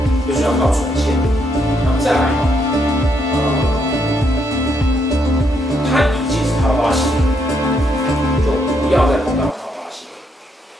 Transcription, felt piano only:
X:1
M:4/4
L:1/16
Q:1/4=101
K:Dm
V:1 name="Felt piano"
C C D C D C D C A, C D D C D C D | C C D C D C D C A, C D D C D C D | C C D C D C D C A, C D D C D C D | C C D C D C D C A, C D D C D C D |]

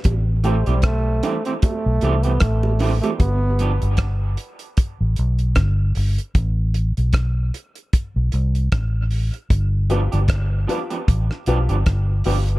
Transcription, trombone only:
X:1
M:4/4
L:1/16
Q:"Swing 16ths" 1/4=76
K:Am
V:1 name="Trombone"
z2 A, G, A,3 C A,3 B, A,3 A, | B,3 z12 z | z16 | z16 |]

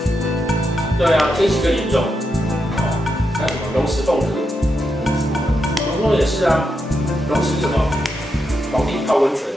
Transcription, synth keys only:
X:1
M:4/4
L:1/16
Q:1/4=105
K:Am
V:1 name="Synth keys"
[A,CEGB] [A,CEGB]6- [A,CEGB] [A,CEGc]2 [A,CEGc]6- | [A,CEGc] [A,CEGB] z8 [A,CEGB] z3 [A,DEFc]2- | [A,DEFc] [A,DEFc]6- [A,DEFc] [A,DEFd]2 [A,DEFd]6- | [A,DEFd] [A,DEFc] z8 z [A,DEFd]3 [A,CEGd]2 |]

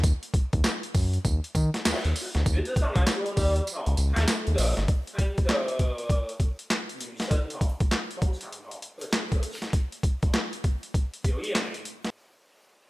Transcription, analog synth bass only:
X:1
M:4/4
L:1/16
Q:"Swing 16ths" 1/4=99
K:Db
V:1 name="Analog synth bass" clef=bass
E,, z2 E,, z2 G,,2 E,, z E, z E,, E,, z =D,, | E,, z2 D,, z2 E,,2 z D,, D,, E,, z E,, B,,, =G,,, | z16 | z16 |
z16 |]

